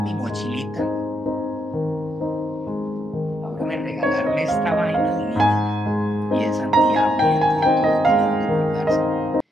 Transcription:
grand piano
Already playing: G#2 G#5
0.30 G#3
0.78 C4 D#4
1.26 C4 D#4
1.73 D#3
2.20 C4 D#4
2.67 G#3
3.13 D#3
3.60 C4 D#4
4.03 C4 D#4 C#5
4.27 D#5
4.48 G#3 F5
4.71 D#5
4.94 C4 F5
4.98 D#4
5.36 G#2
5.40 G#5
5.86 G#3
6.31 C4 D#4
6.73 C4 D#4 A#5
6.96 G#5
7.19 D#3 G5
7.41 G#5
7.62 C4 D#4 G5
7.84 D#5
8.05 G#3 F5
8.48 D#3
8.87 C4 D#4 D#5
9.34 C4 D#4

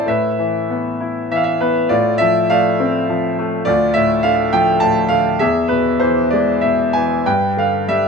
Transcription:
grand piano
0.06 A2 B4 E5
0.39 E3
0.70 B3
1.00 E4
1.31 E3 E5
1.36 F5
1.44 E5
1.61 B3 B4
1.89 A2 F4 D5
2.18 F3 E5
2.50 A3 D5 F5
2.80 C4
3.10 F3
3.39 A3
3.65 D2 F4 D5
3.94 A2 E5
4.23 D3 F5
4.53 F3 G5
4.80 A2 A5
5.09 D3 F5
5.39 E2 G#4 E5
5.68 B2 B4
6.00 E3 C5
6.31 G#3 D5
6.61 B2 E5
6.93 E3 G#5
7.26 G2 B4 G5
7.57 D3 F5
7.88 G3 E5

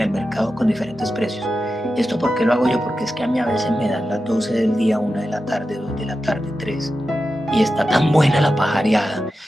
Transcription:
grand piano
Already playing: D#2 D#3 G3 D#4 G4 A#4 D#5
0.16 A#2 G5
0.59 G3 D#5
1.00 G#2 F#4 B4 D#5 F#5
1.42 D#4 G#4 B4 G#5
1.84 B3
2.24 D#4 B4 B5
2.65 D#3 A#4 F#5 A#5
3.06 D#4
3.46 G#2 G#4 B4 D#5 G#5
3.89 B3
4.29 G#3
4.68 B3
5.08 D#3
5.47 B3
5.88 C#2
6.28 E3
6.67 C#3
7.08 E3 E4 E5
7.48 G#2 G#4 G#5
7.88 E3 F#4 F#5
8.29 G#2 G#4 B4 D#5 G#5
8.73 B3
9.08 D#5
9.15 F#3 E4 C#5

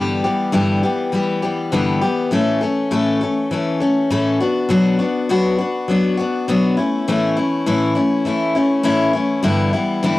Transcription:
steel-string acoustic guitar
Already playing: G2 D3 E3 G3 B3 G4
0.24 E3 G3 B3 G4
0.52 G2 D3 E3 G3 B3 G4
0.83 E3 G3 B3 G4
1.12 E3 G3 B3 G4
1.42 E3 G3 B3 G4
1.72 G2 D3 E3 G3 B3 G4
2.01 E3 G3 B3 G4
2.31 A2 E3 A3 C#4 A4
2.61 A3 C#4 A4
2.91 A2 E3 A3 C#4 A4
3.21 A3 C#4 A4
3.51 E3 A3 C#4 A4
3.80 A3 C#4 A4
4.10 A2 E3 A3 C#4 A4
4.40 B3 D4 F#4
4.69 B2 F#3 B3 D4 F#4
4.99 B3 D4 F#4
5.29 B2 F#3 B3 D4 F#4
5.58 B3 D4 F#4
5.88 F#3 B3 D4 F#4
6.17 B3 D4 F#4
6.48 B2 F#3 B3 D4 F#4
6.77 A3 C#4 E4
7.08 A2 E3 A3 C#4 E4
7.37 A3 C#4 E4
7.66 A2 E3 A3 C#4 E4
7.95 A3 C#4 E4
8.25 E3 A3 C#4 E4
8.55 A3 C#4 E4
8.83 A2 E3 A3 C#4 E4
9.13 A3 C#4 E4
9.43 G2 D3 E3 G3 B3 E4
9.73 E3 G3 B3 E4
10.03 G2 D3 E3 G3 B3 E4

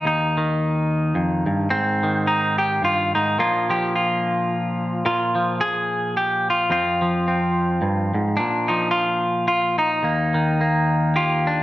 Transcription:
clean electric guitar
Already playing: D#3
0.05 D#2 D#4
0.38 D#3
1.15 F2
1.46 G2
1.70 G#2 C4
2.03 D#3
2.27 D#4
2.58 G4
2.82 G2 F4
3.15 G#2 D#4
3.39 A#2 F3 A#3 D4 F4
3.70 F3 G4
3.96 F4
5.06 A#2 F4
5.35 F3
5.61 G#4
6.17 G4
6.50 F4
6.70 F2 F3 C4 F4
7.02 F3
7.28 C4
7.82 G2
8.14 G#2
8.37 A#2 D4
8.68 F3 D#4
8.91 F4
9.48 F4
9.78 D#4
10.03 D#2 A#3
10.34 D#3
10.61 A#3
11.16 F4 G4
11.47 D4

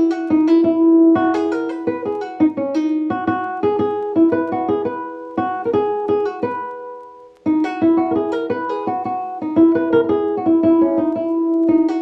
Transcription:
nylon-string guitar
Already playing: E4
0.11 F#4
0.30 D#4
0.47 E4
0.64 E4
1.15 F#4
1.34 G#4
1.52 A#4
1.69 B4
1.87 B4
2.05 G#4
2.21 F#4
2.40 D#4
2.57 C#4
2.74 D#4
3.10 F#4
3.27 F#4
3.63 G#4
3.79 G#4
4.16 E4
4.32 B4
4.52 F#4
4.68 G#4
4.85 B4
5.37 F#4
5.65 A#4
5.73 G#4
6.09 G#4
6.25 F#4
6.43 B4
7.46 D#4
7.64 F#4
7.82 E4
7.97 F#4
8.11 A#4
8.16 G#4
8.32 A#4
8.50 B4
8.69 G#4
8.87 F#4
9.05 F#4
9.42 D#4
9.56 E4
9.75 B4
9.93 A#4
10.04 A#4
10.09 G#4
10.37 F#4
10.46 E4
10.63 E4
10.81 C#4
10.97 D#4
11.15 E4
11.68 D#4
11.88 F#4

